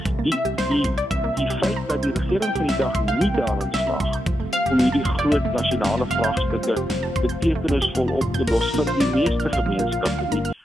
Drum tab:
CC |----------------|----------------|----------------|----------------|
HH |x-xxx-xxx-xxx-xx|x-xxx-xxx-xxx-xx|x-xxx-xxx-xxx-xx|x-xxx-xxx-xxx-xx|
SD |----o-------o---|----o-------o---|----o-------o---|----o-----------|
T1 |----------------|----------------|----------------|------------o---|
T2 |----------------|----------------|----------------|--------------o-|
FT |----------------|----------------|----------------|---------------o|
BD |o-----o-o-------|o-----o-o-o---o-|o-----o-o-------|o-----o-o-o-----|

CC |x---------------|
HH |x-xxx-xxx-xxx-xx|
SD |----o-------o---|
T1 |----------------|
T2 |----------------|
FT |----------------|
BD |o-----o-o-------|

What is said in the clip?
Die die die feit dat die regering van die dag nie daarin slaag om hierdie groot nasionale vraagstukke betekenisvol op te los vir die meeste gemeenskappe nie